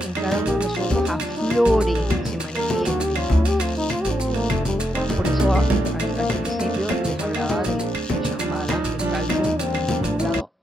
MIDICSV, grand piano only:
0, 0, Header, 1, 2, 480
1, 0, Start_track
1, 0, Key_signature, -2, "major"
1, 0, Tempo, 299551
1, 21, Time_signature, 4, 2, 24, 8
1, 16686, End_track
2, 0, Start_track
2, 0, Title_t, "Grand piano"
2, 0, Program_c, 0, 0
2, 245, Note_on_c, 0, 55, 83
2, 251, Note_on_c, 0, 56, 80
2, 269, Note_on_c, 0, 63, 101
2, 421, Note_off_c, 0, 55, 0
2, 424, Note_off_c, 0, 56, 0
2, 433, Note_off_c, 0, 63, 0
2, 491, Note_on_c, 0, 55, 92
2, 504, Note_on_c, 0, 56, 78
2, 517, Note_on_c, 0, 63, 107
2, 664, Note_off_c, 0, 55, 0
2, 671, Note_off_c, 0, 56, 0
2, 677, Note_off_c, 0, 63, 0
2, 724, Note_on_c, 0, 55, 75
2, 739, Note_on_c, 0, 56, 70
2, 752, Note_on_c, 0, 63, 78
2, 972, Note_off_c, 0, 55, 0
2, 980, Note_off_c, 0, 56, 0
2, 986, Note_off_c, 0, 63, 0
2, 1195, Note_on_c, 0, 56, 77
2, 1213, Note_on_c, 0, 60, 70
2, 1226, Note_on_c, 0, 62, 88
2, 1711, Note_off_c, 0, 56, 0
2, 1720, Note_off_c, 0, 60, 0
2, 1727, Note_off_c, 0, 62, 0
2, 1918, Note_on_c, 0, 53, 64
2, 1929, Note_on_c, 0, 55, 67
2, 1943, Note_on_c, 0, 62, 82
2, 2433, Note_off_c, 0, 53, 0
2, 2438, Note_off_c, 0, 55, 0
2, 2445, Note_off_c, 0, 62, 0
2, 2643, Note_on_c, 0, 53, 67
2, 2660, Note_on_c, 0, 55, 69
2, 2665, Note_on_c, 0, 62, 84
2, 2903, Note_off_c, 0, 53, 0
2, 2912, Note_off_c, 0, 55, 0
2, 2914, Note_off_c, 0, 62, 0
2, 2996, Note_on_c, 0, 53, 77
2, 3010, Note_on_c, 0, 55, 64
2, 3029, Note_on_c, 0, 62, 81
2, 3092, Note_off_c, 0, 53, 0
2, 3099, Note_off_c, 0, 55, 0
2, 3108, Note_off_c, 0, 62, 0
2, 3130, Note_on_c, 0, 53, 74
2, 3139, Note_on_c, 0, 55, 64
2, 3157, Note_on_c, 0, 62, 79
2, 3806, Note_off_c, 0, 53, 0
2, 3811, Note_off_c, 0, 55, 0
2, 3820, Note_off_c, 0, 62, 0
2, 4101, Note_on_c, 0, 55, 71
2, 4118, Note_on_c, 0, 58, 73
2, 4127, Note_on_c, 0, 62, 82
2, 4268, Note_off_c, 0, 55, 0
2, 4276, Note_off_c, 0, 58, 0
2, 4281, Note_off_c, 0, 62, 0
2, 4323, Note_on_c, 0, 55, 76
2, 4341, Note_on_c, 0, 58, 65
2, 4354, Note_on_c, 0, 60, 88
2, 4499, Note_off_c, 0, 55, 0
2, 4508, Note_off_c, 0, 58, 0
2, 4514, Note_off_c, 0, 60, 0
2, 4568, Note_on_c, 0, 55, 78
2, 4583, Note_on_c, 0, 58, 70
2, 4600, Note_on_c, 0, 62, 82
2, 4813, Note_off_c, 0, 55, 0
2, 4820, Note_off_c, 0, 58, 0
2, 4829, Note_off_c, 0, 62, 0
2, 5037, Note_on_c, 0, 53, 74
2, 5049, Note_on_c, 0, 55, 69
2, 5061, Note_on_c, 0, 61, 87
2, 5551, Note_off_c, 0, 53, 0
2, 5557, Note_off_c, 0, 55, 0
2, 5563, Note_off_c, 0, 61, 0
2, 5765, Note_on_c, 0, 53, 70
2, 5768, Note_on_c, 0, 57, 64
2, 5786, Note_on_c, 0, 60, 79
2, 6275, Note_off_c, 0, 53, 0
2, 6277, Note_off_c, 0, 57, 0
2, 6285, Note_off_c, 0, 60, 0
2, 6473, Note_on_c, 0, 53, 75
2, 6486, Note_on_c, 0, 57, 65
2, 6499, Note_on_c, 0, 60, 83
2, 6737, Note_off_c, 0, 53, 0
2, 6743, Note_off_c, 0, 57, 0
2, 6750, Note_off_c, 0, 60, 0
2, 6839, Note_on_c, 0, 53, 76
2, 6855, Note_on_c, 0, 57, 69
2, 6867, Note_on_c, 0, 60, 79
2, 6931, Note_off_c, 0, 53, 0
2, 6940, Note_off_c, 0, 57, 0
2, 6946, Note_off_c, 0, 60, 0
2, 6956, Note_on_c, 0, 53, 79
2, 6964, Note_on_c, 0, 57, 69
2, 6976, Note_on_c, 0, 62, 81
2, 7638, Note_off_c, 0, 53, 0
2, 7642, Note_off_c, 0, 57, 0
2, 7648, Note_off_c, 0, 62, 0
2, 7927, Note_on_c, 0, 55, 73
2, 7936, Note_on_c, 0, 57, 71
2, 7948, Note_on_c, 0, 63, 81
2, 8100, Note_off_c, 0, 55, 0
2, 8104, Note_off_c, 0, 57, 0
2, 8111, Note_off_c, 0, 63, 0
2, 8152, Note_on_c, 0, 55, 82
2, 8159, Note_on_c, 0, 57, 72
2, 8178, Note_on_c, 0, 63, 84
2, 8332, Note_off_c, 0, 55, 0
2, 8336, Note_off_c, 0, 57, 0
2, 8345, Note_off_c, 0, 63, 0
2, 8390, Note_on_c, 0, 55, 95
2, 8402, Note_on_c, 0, 57, 85
2, 8420, Note_on_c, 0, 63, 104
2, 8739, Note_off_c, 0, 55, 0
2, 8745, Note_off_c, 0, 57, 0
2, 8754, Note_off_c, 0, 63, 0
2, 8883, Note_on_c, 0, 55, 94
2, 8893, Note_on_c, 0, 57, 89
2, 8906, Note_on_c, 0, 62, 104
2, 9394, Note_off_c, 0, 55, 0
2, 9399, Note_off_c, 0, 57, 0
2, 9406, Note_off_c, 0, 62, 0
2, 9610, Note_on_c, 0, 57, 80
2, 9613, Note_on_c, 0, 60, 69
2, 9637, Note_on_c, 0, 62, 85
2, 9949, Note_off_c, 0, 57, 0
2, 9951, Note_off_c, 0, 60, 0
2, 9963, Note_off_c, 0, 62, 0
2, 10078, Note_on_c, 0, 57, 76
2, 10094, Note_on_c, 0, 60, 67
2, 10109, Note_on_c, 0, 62, 83
2, 10424, Note_off_c, 0, 57, 0
2, 10432, Note_off_c, 0, 60, 0
2, 10439, Note_off_c, 0, 62, 0
2, 10561, Note_on_c, 0, 57, 90
2, 10577, Note_on_c, 0, 60, 75
2, 10593, Note_on_c, 0, 62, 98
2, 10905, Note_off_c, 0, 57, 0
2, 10913, Note_off_c, 0, 60, 0
2, 10921, Note_off_c, 0, 62, 0
2, 11046, Note_on_c, 0, 57, 90
2, 11059, Note_on_c, 0, 60, 87
2, 11070, Note_on_c, 0, 65, 95
2, 11388, Note_off_c, 0, 57, 0
2, 11394, Note_off_c, 0, 60, 0
2, 11400, Note_off_c, 0, 65, 0
2, 11522, Note_on_c, 0, 55, 69
2, 11534, Note_on_c, 0, 56, 59
2, 11546, Note_on_c, 0, 63, 79
2, 11866, Note_off_c, 0, 55, 0
2, 11872, Note_off_c, 0, 56, 0
2, 11878, Note_off_c, 0, 63, 0
2, 12006, Note_on_c, 0, 55, 86
2, 12024, Note_on_c, 0, 56, 75
2, 12037, Note_on_c, 0, 63, 91
2, 12348, Note_off_c, 0, 55, 0
2, 12357, Note_off_c, 0, 56, 0
2, 12364, Note_off_c, 0, 63, 0
2, 12483, Note_on_c, 0, 56, 79
2, 12504, Note_on_c, 0, 60, 64
2, 12516, Note_on_c, 0, 62, 83
2, 12827, Note_off_c, 0, 56, 0
2, 12837, Note_off_c, 0, 60, 0
2, 12843, Note_off_c, 0, 62, 0
2, 12971, Note_on_c, 0, 56, 90
2, 12987, Note_on_c, 0, 60, 82
2, 12994, Note_on_c, 0, 62, 99
2, 13311, Note_off_c, 0, 56, 0
2, 13319, Note_off_c, 0, 60, 0
2, 13322, Note_off_c, 0, 62, 0
2, 13438, Note_on_c, 0, 53, 88
2, 13455, Note_on_c, 0, 55, 92
2, 13471, Note_on_c, 0, 62, 104
2, 13784, Note_off_c, 0, 53, 0
2, 13792, Note_off_c, 0, 55, 0
2, 13801, Note_off_c, 0, 62, 0
2, 13926, Note_on_c, 0, 53, 90
2, 13946, Note_on_c, 0, 55, 85
2, 13957, Note_on_c, 0, 63, 101
2, 14268, Note_off_c, 0, 53, 0
2, 14278, Note_off_c, 0, 55, 0
2, 14284, Note_off_c, 0, 63, 0
2, 14405, Note_on_c, 0, 53, 107
2, 14420, Note_on_c, 0, 55, 92
2, 14440, Note_on_c, 0, 62, 119
2, 14748, Note_off_c, 0, 53, 0
2, 14755, Note_off_c, 0, 55, 0
2, 14765, Note_off_c, 0, 62, 0
2, 14886, Note_on_c, 0, 53, 78
2, 14909, Note_on_c, 0, 55, 73
2, 14921, Note_on_c, 0, 63, 84
2, 15228, Note_off_c, 0, 53, 0
2, 15239, Note_off_c, 0, 55, 0
2, 15246, Note_off_c, 0, 63, 0
2, 15373, Note_on_c, 0, 55, 70
2, 15387, Note_on_c, 0, 58, 64
2, 15401, Note_on_c, 0, 62, 75
2, 15712, Note_off_c, 0, 55, 0
2, 15719, Note_off_c, 0, 58, 0
2, 15726, Note_off_c, 0, 62, 0
2, 15842, Note_on_c, 0, 55, 79
2, 15855, Note_on_c, 0, 58, 71
2, 15872, Note_on_c, 0, 62, 90
2, 16186, Note_off_c, 0, 55, 0
2, 16193, Note_off_c, 0, 58, 0
2, 16201, Note_off_c, 0, 62, 0
2, 16338, Note_on_c, 0, 55, 76
2, 16349, Note_on_c, 0, 58, 66
2, 16367, Note_on_c, 0, 61, 80
2, 16674, Note_off_c, 0, 55, 0
2, 16680, Note_off_c, 0, 58, 0
2, 16686, Note_off_c, 0, 61, 0
2, 16686, End_track
0, 0, End_of_file